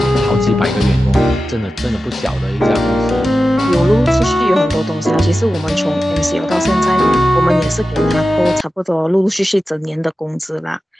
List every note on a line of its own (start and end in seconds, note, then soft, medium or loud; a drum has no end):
0.00 0.16 C2 medium
0.00 0.68 G#4 medium
0.15 0.32 G#1 medium
0.15 snare medium
0.31 0.80 A#1 medium
0.31 high tom medium
0.47 high tom medium
0.63 snare medium
0.80 1.28 C2 loud
0.80 snare medium
0.80 hi-hat pedal medium
1.14 1.28 A#3 medium
1.14 1.28 D4 medium
1.14 1.28 D#4 medium
1.14 1.28 F4 medium
1.14 1.28 G4 medium
1.14 kick medium
1.14 crash medium
1.29 1.77 D#2 medium
1.29 kick soft
1.77 2.25 D2 medium
1.77 kick soft
1.77 hi-hat pedal medium
1.77 ride medium
2.11 snare soft
2.11 ride soft
2.26 2.74 C2 medium
2.26 kick soft
2.26 ride medium
2.60 2.78 G#3 medium
2.60 3.21 A#3 medium
2.60 3.21 D4 medium
2.60 3.21 D#4 medium
2.60 3.21 F4 medium
2.60 3.21 G4 medium
2.75 3.22 A#1 medium
2.75 3.09 A#3 medium
2.75 kick soft
2.75 hi-hat pedal medium
2.75 ride medium
3.09 3.26 B3 medium
3.09 ride soft
3.24 3.71 A1 medium
3.24 3.59 C4 medium
3.24 kick soft
3.24 ride medium
3.58 3.76 C#4 medium
3.58 snare soft
3.73 4.20 C2 medium
3.73 4.06 D4 medium
3.73 kick soft
3.73 hi-hat pedal medium
3.73 ride medium
4.06 4.26 E4 medium
4.06 kick medium
4.06 ride soft
4.21 4.68 D2 medium
4.21 4.55 F#4 medium
4.21 kick soft
4.21 ride medium
4.56 4.65 D4 medium
4.70 5.17 A2 medium
4.70 kick soft
4.70 hi-hat pedal medium
4.70 ride medium
5.05 5.18 A3 medium
5.05 5.18 B3 medium
5.05 5.18 D4 medium
5.05 5.18 E4 medium
5.05 5.18 F#4 medium
5.19 5.66 G2 medium
5.19 kick soft
5.19 ride medium
5.53 snare soft
5.68 6.15 F#2 medium
5.68 6.46 D4 medium
5.68 kick soft
5.68 hi-hat pedal medium
5.68 ride medium
6.01 ride soft
6.16 6.63 E2 medium
6.16 kick soft
6.16 ride medium
6.50 6.70 E4 medium
6.50 snare soft
6.65 7.12 D2 medium
6.65 7.49 F#4 medium
6.65 kick soft
6.65 hi-hat pedal medium
6.65 ride medium
6.81 snare soft
6.97 7.13 E3 medium
6.97 7.12 A#3 medium
6.97 7.12 C4 medium
6.97 7.13 D#4 medium
6.97 7.13 G#4 medium
6.97 snare soft
7.13 7.61 C2 medium
7.13 kick soft
7.13 ride medium
7.49 7.62 D#4 medium
7.62 8.09 A#1 medium
7.62 kick soft
7.62 hi-hat pedal medium
7.62 ride medium
7.96 8.09 E3 medium
7.96 8.10 A#3 medium
7.96 8.09 C4 medium
7.96 8.09 D#4 medium
7.96 8.10 G#4 medium
7.96 ride soft
8.10 8.58 G#1 medium
8.10 8.61 D#4 medium
8.10 kick soft
8.10 ride medium
8.44 snare soft